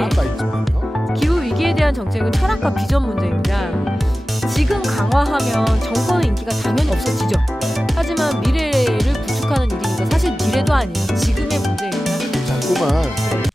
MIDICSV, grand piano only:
0, 0, Header, 1, 2, 480
1, 0, Start_track
1, 0, Tempo, 555556
1, 1543, Time_signature, 4, 2, 24, 8
1, 11656, End_track
2, 0, Start_track
2, 0, Title_t, "Grand piano"
2, 0, Program_c, 0, 0
2, 0, Note_on_c, 0, 57, 84
2, 0, Note_on_c, 0, 60, 80
2, 0, Note_on_c, 0, 64, 75
2, 0, Note_on_c, 0, 66, 92
2, 312, Note_off_c, 0, 57, 0
2, 313, Note_off_c, 0, 60, 0
2, 314, Note_off_c, 0, 64, 0
2, 316, Note_off_c, 0, 66, 0
2, 340, Note_on_c, 0, 57, 64
2, 343, Note_on_c, 0, 60, 60
2, 344, Note_on_c, 0, 64, 60
2, 348, Note_on_c, 0, 69, 74
2, 442, Note_off_c, 0, 57, 0
2, 444, Note_off_c, 0, 60, 0
2, 444, Note_off_c, 0, 64, 0
2, 446, Note_off_c, 0, 69, 0
2, 700, Note_on_c, 0, 57, 78
2, 702, Note_on_c, 0, 60, 72
2, 704, Note_on_c, 0, 64, 74
2, 707, Note_on_c, 0, 66, 91
2, 1033, Note_off_c, 0, 57, 0
2, 1034, Note_off_c, 0, 60, 0
2, 1034, Note_off_c, 0, 64, 0
2, 1036, Note_off_c, 0, 66, 0
2, 1062, Note_on_c, 0, 57, 69
2, 1063, Note_on_c, 0, 60, 66
2, 1070, Note_on_c, 0, 66, 77
2, 1223, Note_off_c, 0, 57, 0
2, 1224, Note_off_c, 0, 60, 0
2, 1227, Note_off_c, 0, 66, 0
2, 1297, Note_on_c, 0, 57, 81
2, 1298, Note_on_c, 0, 59, 75
2, 1302, Note_on_c, 0, 62, 74
2, 1306, Note_on_c, 0, 66, 92
2, 1511, Note_off_c, 0, 57, 0
2, 1512, Note_off_c, 0, 59, 0
2, 1514, Note_off_c, 0, 62, 0
2, 1516, Note_off_c, 0, 66, 0
2, 1538, Note_on_c, 0, 57, 68
2, 1540, Note_on_c, 0, 59, 60
2, 1544, Note_on_c, 0, 62, 62
2, 1546, Note_on_c, 0, 66, 77
2, 1641, Note_off_c, 0, 57, 0
2, 1642, Note_off_c, 0, 59, 0
2, 1644, Note_off_c, 0, 62, 0
2, 1645, Note_off_c, 0, 66, 0
2, 1902, Note_on_c, 0, 57, 86
2, 1903, Note_on_c, 0, 59, 79
2, 1906, Note_on_c, 0, 62, 75
2, 2233, Note_off_c, 0, 57, 0
2, 2234, Note_off_c, 0, 59, 0
2, 2236, Note_off_c, 0, 62, 0
2, 2260, Note_on_c, 0, 57, 64
2, 2263, Note_on_c, 0, 59, 60
2, 2267, Note_on_c, 0, 62, 60
2, 2268, Note_on_c, 0, 67, 73
2, 2362, Note_off_c, 0, 57, 0
2, 2364, Note_off_c, 0, 59, 0
2, 2365, Note_off_c, 0, 62, 0
2, 2366, Note_off_c, 0, 67, 0
2, 2620, Note_on_c, 0, 57, 82
2, 2621, Note_on_c, 0, 59, 77
2, 2625, Note_on_c, 0, 62, 73
2, 2952, Note_off_c, 0, 57, 0
2, 2953, Note_off_c, 0, 59, 0
2, 2955, Note_off_c, 0, 62, 0
2, 2976, Note_on_c, 0, 57, 84
2, 2977, Note_on_c, 0, 59, 76
2, 2981, Note_on_c, 0, 62, 77
2, 2984, Note_on_c, 0, 66, 95
2, 3191, Note_off_c, 0, 57, 0
2, 3191, Note_off_c, 0, 59, 0
2, 3193, Note_off_c, 0, 62, 0
2, 3195, Note_off_c, 0, 66, 0
2, 3220, Note_on_c, 0, 57, 70
2, 3222, Note_on_c, 0, 59, 70
2, 3226, Note_on_c, 0, 62, 66
2, 3228, Note_on_c, 0, 66, 79
2, 3433, Note_off_c, 0, 57, 0
2, 3434, Note_off_c, 0, 59, 0
2, 3436, Note_off_c, 0, 62, 0
2, 3437, Note_off_c, 0, 66, 0
2, 3460, Note_on_c, 0, 59, 71
2, 3462, Note_on_c, 0, 60, 64
2, 3466, Note_on_c, 0, 64, 65
2, 3468, Note_on_c, 0, 67, 75
2, 3562, Note_off_c, 0, 59, 0
2, 3563, Note_off_c, 0, 60, 0
2, 3565, Note_off_c, 0, 64, 0
2, 3566, Note_off_c, 0, 67, 0
2, 3820, Note_on_c, 0, 59, 89
2, 3824, Note_on_c, 0, 60, 76
2, 3825, Note_on_c, 0, 64, 77
2, 3829, Note_on_c, 0, 67, 93
2, 4152, Note_off_c, 0, 59, 0
2, 4154, Note_off_c, 0, 60, 0
2, 4155, Note_off_c, 0, 64, 0
2, 4157, Note_off_c, 0, 67, 0
2, 4180, Note_on_c, 0, 59, 67
2, 4181, Note_on_c, 0, 60, 63
2, 4184, Note_on_c, 0, 64, 60
2, 4186, Note_on_c, 0, 69, 76
2, 4282, Note_off_c, 0, 59, 0
2, 4283, Note_off_c, 0, 60, 0
2, 4284, Note_off_c, 0, 64, 0
2, 4285, Note_off_c, 0, 69, 0
2, 4541, Note_on_c, 0, 60, 74
2, 4544, Note_on_c, 0, 64, 74
2, 4545, Note_on_c, 0, 67, 93
2, 4873, Note_off_c, 0, 60, 0
2, 4874, Note_off_c, 0, 64, 0
2, 4875, Note_off_c, 0, 67, 0
2, 4899, Note_on_c, 0, 59, 69
2, 4903, Note_on_c, 0, 60, 66
2, 4905, Note_on_c, 0, 64, 63
2, 4907, Note_on_c, 0, 66, 75
2, 5061, Note_off_c, 0, 59, 0
2, 5064, Note_off_c, 0, 60, 0
2, 5065, Note_off_c, 0, 64, 0
2, 5066, Note_off_c, 0, 66, 0
2, 5139, Note_on_c, 0, 59, 82
2, 5142, Note_on_c, 0, 60, 76
2, 5144, Note_on_c, 0, 64, 75
2, 5145, Note_on_c, 0, 67, 92
2, 5352, Note_off_c, 0, 59, 0
2, 5354, Note_off_c, 0, 60, 0
2, 5355, Note_off_c, 0, 64, 0
2, 5355, Note_off_c, 0, 67, 0
2, 5377, Note_on_c, 0, 59, 69
2, 5381, Note_on_c, 0, 60, 62
2, 5383, Note_on_c, 0, 64, 65
2, 5387, Note_on_c, 0, 67, 75
2, 5481, Note_off_c, 0, 59, 0
2, 5483, Note_off_c, 0, 60, 0
2, 5484, Note_off_c, 0, 64, 0
2, 5486, Note_off_c, 0, 67, 0
2, 5738, Note_on_c, 0, 59, 87
2, 5739, Note_on_c, 0, 60, 80
2, 5744, Note_on_c, 0, 64, 81
2, 5747, Note_on_c, 0, 67, 92
2, 6071, Note_off_c, 0, 59, 0
2, 6072, Note_off_c, 0, 60, 0
2, 6074, Note_off_c, 0, 64, 0
2, 6076, Note_off_c, 0, 67, 0
2, 6096, Note_on_c, 0, 59, 65
2, 6099, Note_on_c, 0, 60, 58
2, 6102, Note_on_c, 0, 64, 61
2, 6105, Note_on_c, 0, 69, 70
2, 6200, Note_off_c, 0, 59, 0
2, 6202, Note_off_c, 0, 60, 0
2, 6203, Note_off_c, 0, 64, 0
2, 6205, Note_off_c, 0, 69, 0
2, 6460, Note_on_c, 0, 60, 75
2, 6462, Note_on_c, 0, 64, 73
2, 6466, Note_on_c, 0, 67, 88
2, 6793, Note_off_c, 0, 60, 0
2, 6793, Note_off_c, 0, 64, 0
2, 6795, Note_off_c, 0, 67, 0
2, 6819, Note_on_c, 0, 59, 69
2, 6819, Note_on_c, 0, 60, 65
2, 6823, Note_on_c, 0, 64, 63
2, 6981, Note_off_c, 0, 59, 0
2, 6982, Note_off_c, 0, 60, 0
2, 6983, Note_off_c, 0, 64, 0
2, 7060, Note_on_c, 0, 57, 79
2, 7062, Note_on_c, 0, 60, 75
2, 7064, Note_on_c, 0, 64, 73
2, 7066, Note_on_c, 0, 66, 92
2, 7273, Note_off_c, 0, 57, 0
2, 7274, Note_off_c, 0, 60, 0
2, 7275, Note_off_c, 0, 64, 0
2, 7276, Note_off_c, 0, 66, 0
2, 7298, Note_on_c, 0, 57, 71
2, 7302, Note_on_c, 0, 60, 63
2, 7305, Note_on_c, 0, 64, 65
2, 7307, Note_on_c, 0, 66, 77
2, 7401, Note_off_c, 0, 57, 0
2, 7403, Note_off_c, 0, 60, 0
2, 7405, Note_off_c, 0, 64, 0
2, 7406, Note_off_c, 0, 66, 0
2, 7655, Note_on_c, 0, 57, 85
2, 7660, Note_on_c, 0, 60, 80
2, 7660, Note_on_c, 0, 64, 79
2, 7663, Note_on_c, 0, 66, 96
2, 7990, Note_off_c, 0, 57, 0
2, 7992, Note_off_c, 0, 60, 0
2, 7993, Note_off_c, 0, 64, 0
2, 7994, Note_off_c, 0, 66, 0
2, 8019, Note_on_c, 0, 57, 64
2, 8022, Note_on_c, 0, 60, 62
2, 8025, Note_on_c, 0, 64, 61
2, 8027, Note_on_c, 0, 69, 76
2, 8121, Note_off_c, 0, 57, 0
2, 8123, Note_off_c, 0, 60, 0
2, 8125, Note_off_c, 0, 64, 0
2, 8126, Note_off_c, 0, 69, 0
2, 8377, Note_on_c, 0, 57, 83
2, 8381, Note_on_c, 0, 60, 75
2, 8385, Note_on_c, 0, 64, 77
2, 8386, Note_on_c, 0, 66, 92
2, 8711, Note_off_c, 0, 57, 0
2, 8713, Note_off_c, 0, 60, 0
2, 8715, Note_off_c, 0, 64, 0
2, 8716, Note_off_c, 0, 66, 0
2, 8738, Note_on_c, 0, 57, 71
2, 8741, Note_on_c, 0, 60, 66
2, 8743, Note_on_c, 0, 64, 64
2, 8747, Note_on_c, 0, 66, 79
2, 8901, Note_off_c, 0, 57, 0
2, 8903, Note_off_c, 0, 60, 0
2, 8904, Note_off_c, 0, 64, 0
2, 8905, Note_off_c, 0, 66, 0
2, 8978, Note_on_c, 0, 57, 79
2, 8981, Note_on_c, 0, 59, 73
2, 8984, Note_on_c, 0, 62, 79
2, 8985, Note_on_c, 0, 66, 90
2, 9192, Note_off_c, 0, 57, 0
2, 9193, Note_off_c, 0, 59, 0
2, 9195, Note_off_c, 0, 62, 0
2, 9195, Note_off_c, 0, 66, 0
2, 9219, Note_on_c, 0, 57, 74
2, 9221, Note_on_c, 0, 59, 67
2, 9224, Note_on_c, 0, 62, 63
2, 9229, Note_on_c, 0, 66, 74
2, 9322, Note_off_c, 0, 57, 0
2, 9323, Note_off_c, 0, 59, 0
2, 9324, Note_off_c, 0, 62, 0
2, 9326, Note_off_c, 0, 66, 0
2, 9578, Note_on_c, 0, 57, 88
2, 9582, Note_on_c, 0, 59, 80
2, 9583, Note_on_c, 0, 62, 84
2, 9912, Note_off_c, 0, 57, 0
2, 9913, Note_off_c, 0, 59, 0
2, 9914, Note_off_c, 0, 62, 0
2, 9936, Note_on_c, 0, 57, 68
2, 9941, Note_on_c, 0, 59, 59
2, 9942, Note_on_c, 0, 62, 60
2, 9945, Note_on_c, 0, 67, 74
2, 10040, Note_off_c, 0, 57, 0
2, 10043, Note_off_c, 0, 59, 0
2, 10043, Note_off_c, 0, 62, 0
2, 10045, Note_off_c, 0, 67, 0
2, 10300, Note_on_c, 0, 57, 80
2, 10304, Note_on_c, 0, 59, 75
2, 10306, Note_on_c, 0, 62, 76
2, 10632, Note_off_c, 0, 57, 0
2, 10634, Note_off_c, 0, 59, 0
2, 10635, Note_off_c, 0, 62, 0
2, 10658, Note_on_c, 0, 57, 84
2, 10660, Note_on_c, 0, 59, 79
2, 10662, Note_on_c, 0, 62, 76
2, 10665, Note_on_c, 0, 66, 93
2, 10872, Note_off_c, 0, 57, 0
2, 10873, Note_off_c, 0, 59, 0
2, 10874, Note_off_c, 0, 62, 0
2, 10875, Note_off_c, 0, 66, 0
2, 10897, Note_on_c, 0, 57, 77
2, 10900, Note_on_c, 0, 59, 68
2, 10903, Note_on_c, 0, 62, 71
2, 10907, Note_on_c, 0, 66, 80
2, 11111, Note_off_c, 0, 57, 0
2, 11113, Note_off_c, 0, 59, 0
2, 11114, Note_off_c, 0, 62, 0
2, 11116, Note_off_c, 0, 66, 0
2, 11139, Note_on_c, 0, 59, 68
2, 11143, Note_on_c, 0, 60, 65
2, 11145, Note_on_c, 0, 64, 65
2, 11149, Note_on_c, 0, 67, 76
2, 11242, Note_off_c, 0, 59, 0
2, 11244, Note_off_c, 0, 60, 0
2, 11245, Note_off_c, 0, 64, 0
2, 11247, Note_off_c, 0, 67, 0
2, 11499, Note_on_c, 0, 59, 86
2, 11503, Note_on_c, 0, 60, 80
2, 11506, Note_on_c, 0, 64, 78
2, 11507, Note_on_c, 0, 67, 95
2, 11656, Note_off_c, 0, 59, 0
2, 11656, Note_off_c, 0, 60, 0
2, 11656, Note_off_c, 0, 64, 0
2, 11656, Note_off_c, 0, 67, 0
2, 11656, End_track
0, 0, End_of_file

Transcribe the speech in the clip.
한다 이쯤 되면. 기후 위기에 대한 정책은 철학과 비전 문제입니다. 음. 지금 강화하면 정권의 인기가 당연히 없어지죠. 네. 하지만 미래를 구축하는 일이니까 사실 미래도 아니에요. 지금의 문제입니다. 자꾸만 네.